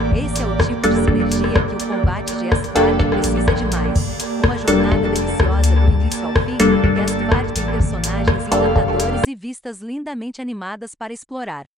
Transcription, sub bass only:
Already playing: A1
0.84 F1
2.76 F1
3.24 A#1
3.96 G1
4.68 F1
5.40 D2
6.60 F1
6.84 G1
7.56 A1
8.52 F1

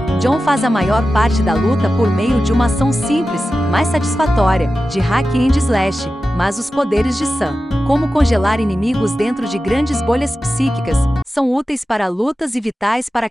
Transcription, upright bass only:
0.07 F#2
0.81 C#2
1.56 F#2
2.29 C#2
2.78 A#1
3.52 F2
4.26 A#1
4.99 A#1
5.49 D#2
6.23 A#1
6.97 D#2
7.71 A#1
8.20 D#2
8.93 A#1
9.68 D#2
10.42 A#1
10.91 B1

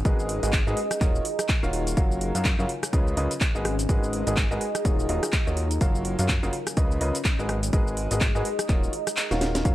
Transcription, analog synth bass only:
0.05 G#1
0.43 G#1
0.67 G#2
1.01 D#1
1.63 D#1
1.97 F#1
2.35 F#2
2.59 F#2
2.93 C#2
3.17 C#2
3.55 G#1
4.27 G#1
4.51 G#1
4.85 D#1
5.09 D#1
5.47 D#2
5.81 F#1
6.19 F#2
6.43 F#1
6.77 C#2
7.01 C#2
7.39 G#1
8.11 G#1
8.35 G#2
8.69 D#1
9.31 D#1
9.65 F#1

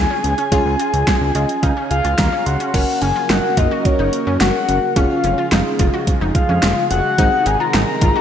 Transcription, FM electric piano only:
Already playing: C#4 F4 G#4
0.52 C#4 F4 G#4
1.35 D#5
1.63 F5
1.91 G#5
2.19 A#5
2.46 C6
2.74 C#4 F#4 A#4
4.96 C#4 F4 G#4
7.18 C4 D#4 G#4

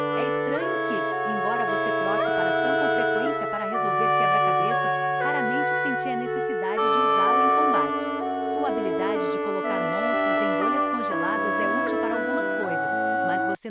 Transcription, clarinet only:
0.10 A4
0.59 C#5
2.25 F#5
3.26 E5
3.74 D5
4.70 C#5
5.20 B4
6.25 A4
6.77 D5
9.64 E5
10.61 D5
11.11 C#5
11.86 A4
12.13 B4
12.64 F#5

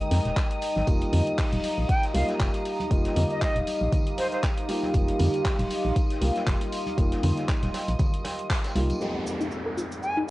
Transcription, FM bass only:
0.11 F2
0.25 D#1
0.76 G#1
0.88 F1
1.13 F2
1.53 D#1
1.78 A#1
2.15 C2
2.40 F1
2.91 F1
3.16 F2
3.56 D#1
3.81 A#1
4.94 F1
5.20 F2
5.59 D#1
5.85 A#1
6.21 C2
6.47 F1
6.98 F1
7.23 F2
7.63 D#1
7.88 A#1
8.76 C2

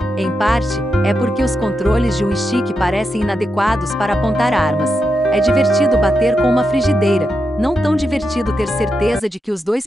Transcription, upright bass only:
0.01 G2
0.47 C2
0.93 G2
1.39 C2
1.85 C2
2.31 G2
2.77 C2
3.22 G2
3.67 C2
4.13 C2
4.58 G2
5.03 C2
5.48 G2
5.93 C2
6.39 C2
6.84 G2
7.30 C2
7.76 G2
7.99 D#2
8.22 D2
8.45 C2
8.68 C2
9.14 C2

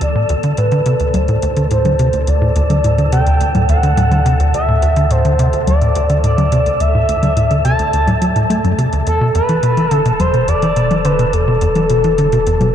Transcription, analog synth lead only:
0.02 D5
0.58 B4
1.15 C5
1.71 C5
2.28 D5
3.13 G5
3.69 F#5
4.54 E5
5.11 C5
5.68 D5
6.24 D5
6.80 E5
7.65 A5
9.07 A4
9.35 B4
9.93 A4
10.20 C5
10.48 D5
11.05 B4
11.33 A4

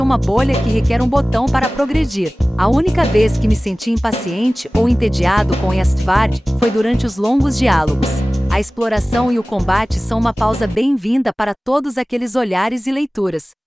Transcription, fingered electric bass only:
Already playing: A#1
0.37 A#1
1.15 A#1
1.47 A#1
1.94 G#1
2.40 A#1
2.87 A#1
4.75 F2
4.90 C2
5.37 C2
6.15 C2
6.47 C2
6.94 A#1
7.40 C2
7.87 C2
8.97 G1
9.12 D#2
9.59 G1
9.90 A#1
10.37 A#1

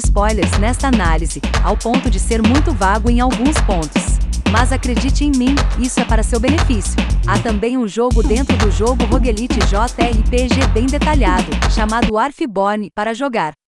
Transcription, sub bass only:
0.04 A#1
0.43 F2
0.80 A#1
1.18 A#1
1.43 A#1
1.69 A#1
2.06 A#1
2.44 F2
2.82 A#1
3.20 A#1
3.45 A#1
3.71 A#1
4.08 A#1
4.46 F2
4.83 A#1
5.22 A#1
5.47 A#1
5.72 A#1
6.09 A#1
6.48 F2
6.85 A#1
7.23 A#2
7.48 A#1
8.11 A#1
8.49 F2
8.87 A#1
9.25 A#1
9.50 A#1
9.76 A#1
10.13 A#1
10.51 F2
10.88 A#1
11.27 A#1
11.52 A#1
11.77 A#1

